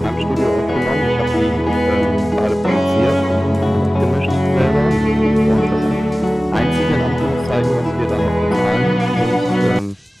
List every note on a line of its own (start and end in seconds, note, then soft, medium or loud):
0.00 0.66 E2 medium
0.00 0.67 E2 medium
0.00 0.67 B2 medium
0.00 0.67 E3 medium
0.00 0.68 E3 medium
0.00 0.35 E3 medium
0.00 0.67 B3 medium
0.00 1.01 B3 medium
0.00 0.69 G#4 medium
0.00 0.68 G#4 medium
0.00 0.67 B4 medium
0.20 0.52 G#3 medium
0.37 0.68 E3 medium
0.37 0.68 G#3 medium
0.37 1.33 E4 medium
0.53 0.69 G#3 medium
0.69 2.60 E1 medium
0.69 2.61 E2 medium
0.69 2.63 E2 medium
0.69 2.63 E3 medium
0.69 1.63 B3 loud
0.69 2.63 B3 medium
0.69 1.65 G#4 medium
0.69 4.57 G#4 medium
0.69 2.63 B4 medium
1.01 2.28 B2 medium
1.01 2.71 B3 medium
1.34 1.99 E3 medium
1.34 1.99 E4 medium
1.67 2.30 G#3 medium
1.67 2.28 B3 medium
1.67 2.31 G#4 medium
1.99 2.63 E3 medium
1.99 2.71 E4 medium
2.32 2.64 G#3 medium
2.32 2.65 G#4 medium
2.64 4.56 F#1 medium
2.64 3.28 F#2 medium
2.64 4.59 F#2 medium
2.64 4.59 C#3 medium
2.64 4.60 E3 medium
2.64 4.59 A3 medium
2.64 3.59 C#4 loud
2.64 4.59 E4 medium
2.64 3.62 F#4 medium
2.98 3.61 C#3 medium
2.98 4.59 A3 medium
3.30 3.94 F#2 medium
3.30 3.94 C#4 medium
3.62 4.26 C#3 medium
3.62 4.28 F#4 medium
3.95 4.58 F#2 medium
3.95 4.67 C#4 medium
4.28 4.59 C#3 medium
4.28 4.64 F#3 loud
4.28 4.60 F#4 medium
4.60 6.52 D1 medium
4.60 6.51 D2 medium
4.60 6.55 D2 medium
4.60 6.55 D3 medium
4.60 4.92 A3 medium
4.60 5.59 A3 loud
4.60 6.55 A3 medium
4.60 5.57 F#4 medium
4.60 6.55 F#4 medium
4.60 6.55 A4 medium
4.92 6.19 A2 medium
4.92 6.62 A3 medium
5.24 5.88 D3 medium
5.24 5.90 D4 medium
5.56 6.20 F#3 medium
5.56 6.20 A3 medium
5.56 6.22 F#4 medium
5.90 6.53 D3 medium
5.90 6.62 D4 medium
6.22 6.54 F#3 medium
6.22 6.56 F#4 medium
6.54 8.46 E1 medium
6.54 8.17 E2 medium
6.54 8.50 E2 medium
6.54 8.51 E3 medium
6.54 8.50 E3 medium
6.54 7.50 B3 loud
6.54 8.50 B3 medium
6.54 7.52 G#4 medium
6.54 8.50 G#4 medium
6.54 9.79 B4 medium
6.88 7.51 B2 medium
6.88 8.58 B3 medium
7.21 7.84 E3 medium
7.21 7.84 E4 medium
7.53 8.48 B2 medium
7.53 8.17 G#4 medium
7.85 8.49 E3 medium
7.85 8.57 E4 medium
8.18 8.50 E2 medium
8.18 8.54 G#3 medium
8.18 8.51 G#4 medium
8.50 9.79 B1 medium
8.50 9.79 B2 medium
8.50 9.14 B2 medium
8.50 9.79 F#3 medium
8.50 9.49 B3 loud
8.50 9.79 D4 medium
8.50 9.48 F#4 medium
8.50 9.79 F#5 medium
8.83 9.48 F#3 medium
8.83 9.79 B3 medium
9.16 9.79 B2 medium
9.16 9.79 D4 medium
9.49 9.79 F#3 medium
9.49 9.79 B3 medium
9.49 9.79 F#4 medium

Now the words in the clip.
Heimstudio aufgenommen. Ich habe die ähm, beide produziert und abgemischt selber. Und das einzige in Anführungszeichen, was wir dann noch bezahlen, sind ähm,